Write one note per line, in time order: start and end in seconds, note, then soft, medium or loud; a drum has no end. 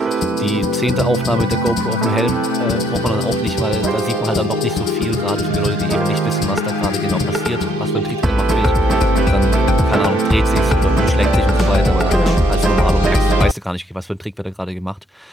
0.00 3.80 C3 medium
0.00 1.98 A3 medium
0.00 3.80 A3 medium
0.00 1.99 C4 medium
0.00 1.99 E4 medium
0.00 2.00 G4 medium
0.00 5.87 G4 medium
0.00 3.80 B4 medium
0.06 2.04 B4 medium
0.11 shaker soft
0.21 high conga medium
0.21 shaker medium
0.37 shaker medium
0.48 shaker medium
0.63 high conga medium
0.63 shaker medium
0.74 shaker loud
0.88 high conga medium
0.88 shaker soft
0.99 low conga medium
0.99 shaker medium
1.14 shaker soft
1.25 high conga soft
1.25 shaker medium
1.40 high conga medium
1.40 shaker soft
1.51 low conga medium
1.51 shaker medium
1.66 high conga medium
1.66 shaker medium
1.77 high conga medium
1.77 shaker medium
1.92 shaker soft
2.01 3.79 A3 medium
2.01 3.80 C4 medium
2.01 3.81 E4 medium
2.01 3.81 G4 medium
2.01 shaker medium
2.06 3.82 A4 medium
2.18 shaker soft
2.28 high conga medium
2.28 shaker medium
2.44 shaker medium
2.54 shaker medium
2.69 high conga medium
2.69 shaker medium
2.80 shaker loud
2.95 high conga medium
2.95 shaker soft
3.06 low conga medium
3.06 shaker medium
3.21 shaker medium
3.32 high conga soft
3.32 shaker medium
3.47 high conga medium
3.47 shaker soft
3.58 low conga medium
3.58 shaker medium
3.73 high conga medium
3.73 shaker medium
3.82 8.20 D#3 medium
3.82 3.90 G3 medium
3.82 8.19 G#3 medium
3.82 5.87 D#4 medium
3.82 8.19 F4 medium
3.82 5.87 F4 medium
3.82 5.88 G4 medium
3.82 high conga medium
3.82 shaker medium
3.87 5.87 G#3 medium
3.87 5.88 C5 medium
3.98 shaker soft
4.10 shaker medium
4.25 shaker soft
4.35 high conga medium
4.35 shaker medium
4.51 shaker medium
4.61 shaker medium
4.76 high conga medium
4.76 shaker medium
4.87 shaker loud
5.02 high conga medium
5.02 shaker soft
5.13 low conga medium
5.13 shaker medium
5.28 shaker medium
5.39 high conga soft
5.39 shaker medium
5.54 high conga medium
5.54 shaker soft
5.65 low conga medium
5.65 shaker medium
5.80 high conga medium
5.80 shaker medium
5.89 7.93 G#3 medium
5.89 7.93 D#4 medium
5.89 7.94 F4 medium
5.89 8.21 G4 medium
5.89 7.95 G4 medium
5.89 high conga medium
5.89 shaker medium
5.94 6.00 A#4 medium
6.00 7.98 C5 medium
6.05 shaker soft
6.17 shaker medium
6.32 shaker soft
6.42 high conga medium
6.42 shaker medium
6.58 cross-stick medium
6.58 shaker medium
6.68 shaker medium
6.83 high conga medium
6.83 shaker medium
6.94 shaker loud
7.09 high conga medium
7.09 shaker soft
7.20 low conga medium
7.20 shaker medium
7.35 cross-stick medium
7.35 shaker medium
7.46 cross-stick loud
7.46 high conga soft
7.46 shaker medium
7.61 high conga medium
7.61 shaker soft
8.23 8.62 A1 loud
8.23 12.08 C3 medium
8.23 8.45 A3 medium
8.23 12.08 A3 medium
8.23 10.28 C4 medium
8.23 8.45 C4 medium
8.23 8.45 E4 medium
8.23 8.46 G4 medium
8.23 8.46 B4 loud
8.23 13.51 G5 medium
8.23 kick loud
8.23 shaker medium
8.39 shaker medium
8.49 8.81 A3 medium
8.49 8.81 C4 medium
8.49 8.82 E4 medium
8.49 8.82 G4 medium
8.49 8.82 A4 loud
8.49 high conga medium
8.49 shaker medium
8.64 8.99 A1 loud
8.64 8.72 B4 medium
8.64 8.72 C5 medium
8.64 8.72 G5 medium
8.64 kick loud
8.64 cross-stick loud
8.64 shaker medium
8.75 kick loud
8.75 shaker medium
8.89 9.10 A3 medium
8.89 9.10 C4 medium
8.89 9.10 E4 medium
8.89 9.11 G4 medium
8.89 9.11 A4 loud
8.89 high conga medium
8.89 shaker medium
9.01 9.26 G1 loud
9.01 9.12 B4 medium
9.01 9.12 C5 medium
9.01 9.12 G5 medium
9.01 low conga medium
9.01 shaker loud
9.15 9.46 A3 medium
9.15 9.46 C4 medium
9.15 9.47 E4 medium
9.15 9.47 G4 medium
9.15 9.47 B4 medium
9.15 high conga medium
9.15 shaker soft
9.27 9.41 A1 loud
9.27 9.64 B4 loud
9.27 9.64 C5 medium
9.27 9.64 G5 loud
9.27 kick loud
9.27 low conga medium
9.27 shaker medium
9.42 9.66 A1 loud
9.42 shaker medium
9.52 9.84 A3 medium
9.52 9.85 C4 medium
9.52 9.85 E4 medium
9.52 9.85 G4 medium
9.52 9.86 A4 loud
9.52 high conga medium
9.52 shaker medium
9.68 9.78 G1 loud
9.68 9.75 B4 medium
9.68 9.76 C5 medium
9.68 9.76 G5 medium
9.68 high conga medium
9.68 shaker medium
9.78 kick loud
9.78 low conga medium
9.78 shaker medium
9.93 10.24 A3 medium
9.93 10.24 C4 medium
9.93 10.24 E4 medium
9.93 10.25 G4 medium
9.93 10.25 A4 loud
9.93 cross-stick medium
9.93 high conga medium
9.93 shaker medium
10.04 10.15 B4 medium
10.04 10.15 C5 medium
10.04 10.15 G5 medium
10.04 cross-stick loud
10.04 high conga medium
10.04 shaker loud
10.19 shaker soft
10.30 10.69 A1 loud
10.30 10.52 A3 medium
10.30 12.10 C4 medium
10.30 10.52 C4 medium
10.30 10.52 E4 medium
10.30 10.53 G4 medium
10.30 10.53 B4 loud
10.30 kick loud
10.30 shaker medium
10.45 shaker medium
10.56 10.88 A3 medium
10.56 10.88 C4 medium
10.56 10.89 E4 medium
10.56 10.89 G4 medium
10.56 10.89 B4 loud
10.56 high conga medium
10.56 shaker medium
10.71 11.06 A1 loud
10.71 10.79 B4 medium
10.71 10.79 C5 medium
10.71 10.79 G5 medium
10.71 kick loud
10.71 cross-stick loud
10.71 shaker medium
10.82 kick loud
10.82 shaker medium
10.97 11.17 A3 medium
10.97 11.17 C4 medium
10.97 11.17 E4 medium
10.97 11.18 G4 medium
10.97 11.18 B4 loud
10.97 high conga medium
10.97 shaker medium
11.08 11.32 C2 medium
11.08 11.18 B4 medium
11.08 11.19 C5 medium
11.08 11.19 G5 medium
11.08 low conga medium
11.08 shaker loud
11.22 11.53 A3 medium
11.22 11.53 C4 medium
11.22 11.54 E4 medium
11.22 11.54 G4 medium
11.22 11.54 D5 loud
11.22 high conga medium
11.22 shaker soft
11.33 11.48 A1 loud
11.33 11.44 B4 loud
11.33 11.44 C5 medium
11.33 11.45 G5 loud
11.33 kick loud
11.33 low conga medium
11.33 shaker medium
11.49 11.73 A1 medium
11.49 cross-stick medium
11.49 shaker medium
11.59 11.75 F#4 medium
11.59 11.74 D5 medium
11.59 cross-stick loud
11.59 snare medium
11.59 high conga medium
11.59 shaker medium
11.74 12.09 G1 loud
11.74 11.86 G4 medium
11.74 11.82 B4 medium
11.74 11.82 C5 medium
11.74 11.86 E5 medium
11.74 11.83 G5 medium
11.74 high conga medium
11.74 shaker soft
11.85 12.00 A4 medium
11.85 12.00 F#5 medium
11.85 kick loud
11.85 low conga medium
11.85 shaker medium
12.00 12.11 G4 medium
12.00 12.25 E5 medium
12.00 cross-stick medium
12.00 high conga medium
12.00 shaker medium
12.10 12.36 F1 loud
12.10 13.51 D#3 medium
12.10 12.54 G#3 medium
12.10 13.51 G#3 medium
12.10 12.54 D#4 medium
12.10 13.51 F4 medium
12.10 12.55 F4 medium
12.10 12.55 G4 medium
12.10 12.22 G#4 medium
12.10 12.55 C5 loud
12.10 12.22 D#5 medium
12.10 12.22 G5 medium
12.10 high conga medium
12.10 shaker loud
12.26 snare medium
12.26 shaker soft
12.37 12.76 F1 loud
12.37 kick loud
12.37 shaker medium
12.52 shaker medium
12.62 12.95 G#3 medium
12.62 12.95 D#4 medium
12.62 12.95 F4 medium
12.62 12.96 G4 medium
12.62 12.96 C5 loud
12.62 high conga medium
12.62 shaker medium
12.78 13.13 F1 loud
12.78 12.86 G#4 medium
12.78 12.86 D#5 medium
12.78 12.86 G5 medium
12.78 kick loud
12.78 cross-stick medium
12.78 shaker medium
12.89 kick loud
12.89 shaker medium
13.04 13.24 G#3 medium
13.04 13.24 D#4 medium
13.04 13.24 F4 medium
13.04 13.25 G4 medium
13.04 13.25 D#5 loud
13.04 high conga medium
13.04 shaker medium
13.15 13.39 G1 loud
13.15 13.26 G#4 medium
13.15 13.26 D#5 medium
13.15 13.26 G5 medium
13.15 low conga medium
13.15 shaker loud
13.29 13.51 G#3 medium
13.29 13.51 D#4 medium
13.29 13.51 F4 medium
13.29 13.51 G4 medium
13.29 13.51 C5 loud
13.29 high conga medium
13.29 shaker soft
13.40 13.51 G#1 loud
13.40 13.51 G#4 loud
13.40 13.51 D#5 medium
13.40 13.51 G5 loud
13.40 kick loud
13.40 low conga medium
13.40 shaker medium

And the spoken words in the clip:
die zehnte Aufnahme mit der GoPro auf dem Helm äh, braucht man dann auch nicht, weil da sieht man halt dann doch nicht so viel, gerade für die Leute, die eben nicht wissen, was da gerade genau passiert, was für ein Trick gemacht wird. Dann, keine Ahnung, dreht sich's oder überschlägt sich und so weiter, aber dann genau. als Normalo merkst, weißt du gar nicht, was für ein Trick wird da gerade gemacht.